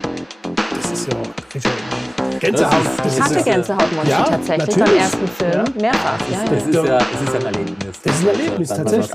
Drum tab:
HH |xxxxxxxxxxxxxxox|xxxxxxxxxxxxxxox|xxxxxxxxxxxxxxox|xxxxxxxxxxxxxxox|
CP |----x-------x---|----x-------x---|----x-------x---|----x-------x---|
SD |----o-------o---|----o-------o---|----o-------o---|----o-------o---|
BD |o-----o-o-o-----|o-----o-o-o----o|o-----o-o-o---o-|o-----o-o-o----o|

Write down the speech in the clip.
das ist ja, Gänsehaut. Ist- Ich hatte Gänsehaut, Monchi, Ja, tatsächlich beim natürlich. ersten Film. Ja. Mehrfach. Ja, ja, ist, das ja. ist ja, es ist ein Erlebnis. Das ist ein Erlebnis, tatsächlich.